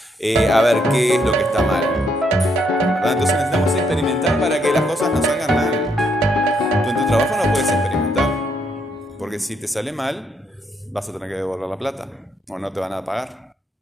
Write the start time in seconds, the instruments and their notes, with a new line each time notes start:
0.36 double bass C#2, steel pan E5, cowbell
0.47 nylon-string guitar C#4 E4 G#4
0.60 cowbell
0.72 nylon-string guitar C#4 E4 G#4, steel pan C5
0.85 double bass C#3, cowbell
1.09 nylon-string guitar C#4 E4 G#4, steel pan C#5
1.18 double bass C#2, steel pan C#5
1.26 steel pan C#5
1.33 steel pan C#5, cowbell
1.41 steel pan C#5
1.49 steel pan C#5
1.55 double bass C#2, nylon-string guitar C#4 E4 F#4, steel pan C#5, cowbell
1.70 nylon-string guitar C#4 E4 G#4, steel pan C5
1.82 steel pan C#5, cowbell
1.95 double bass C#2
2.06 nylon-string guitar C#4 E4 G#4
2.22 steel pan E5
2.31 double bass F#2, cowbell
2.44 nylon-string guitar C#4 F#4 A4
2.56 steel pan F#5, cowbell
2.65 nylon-string guitar C#4 F#4, steel pan F#5
2.70 nylon-string guitar A4, steel pan F#5
2.80 double bass F#3, steel pan F#5, cowbell
2.88 steel pan F#5
2.96 steel pan F#5
3.02 nylon-string guitar C#4 F#4 A4, steel pan F#5
3.10 steel pan F#5
3.17 double bass F#2, steel pan F#5
3.25 steel pan F#5
3.29 steel pan F#5, cowbell
3.40 steel pan F#5
3.53 double bass F#2, nylon-string guitar C#4 F#4 A4, cowbell
3.66 nylon-string guitar C#4 F#4 A4
3.78 cowbell
3.90 double bass E2
4.02 nylon-string guitar C#4 F#4 A4
4.26 double bass D#2, steel pan D#5, cowbell
4.38 nylon-string guitar D#4 F#4 A4
4.51 cowbell
4.63 nylon-string guitar D#4 F#4 A4, steel pan C5
4.75 double bass D#3, cowbell
5.00 nylon-string guitar D#4 F#4 A4, steel pan C#5
5.13 double bass D#2
5.24 steel pan D#5, cowbell
5.49 double bass D#2, nylon-string guitar D#4 F#4 A4, steel pan F#5, cowbell
5.61 nylon-string guitar D#4 F#4 A4
5.73 cowbell
5.86 double bass A1
5.98 nylon-string guitar D#4 F#4 A4, steel pan G#5
6.06 steel pan G#5
6.13 steel pan G#5
6.22 double bass G#1, steel pan G#5, cowbell
6.29 steel pan G#5
6.35 nylon-string guitar C4 D#4 G#4, steel pan G#5
6.44 steel pan G#5, cowbell
6.51 steel pan G#5
6.59 nylon-string guitar C4 D#4 F#4, steel pan G#5
6.66 steel pan G#5
6.71 double bass G#2, steel pan G#5, cowbell
6.80 steel pan G#5
6.88 steel pan G#5
6.95 nylon-string guitar C4 D#4 G#4, steel pan G#5
7.03 steel pan G#5
7.08 double bass G#1, steel pan G#5
7.17 steel pan G#5, cowbell
7.26 steel pan G#5
7.33 steel pan G#5
7.40 nylon-string guitar C4, steel pan G#5
7.44 double bass G#1, nylon-string guitar D#4 G#4, cowbell
7.48 steel pan G#5
7.56 nylon-string guitar C4 D#4 G#4, steel pan G#5
7.63 steel pan G#5
7.68 double bass F#2, steel pan G#5, cowbell
7.93 double bass D#2, nylon-string guitar C4 D#4 G#4
8.16 double bass C#2, nylon-string guitar C#4 E4, steel pan C#6, cowbell
8.20 nylon-string guitar G#4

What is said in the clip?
eh, a ver qué es lo que está mal, ¿verdad? Entonces necesitamos experimentar para que las cosas nos salgan mal. Tú en tu trabajo no puedes experimentar, porque si te sale mal, vas a tener que devolver la plata o no te van a pagar.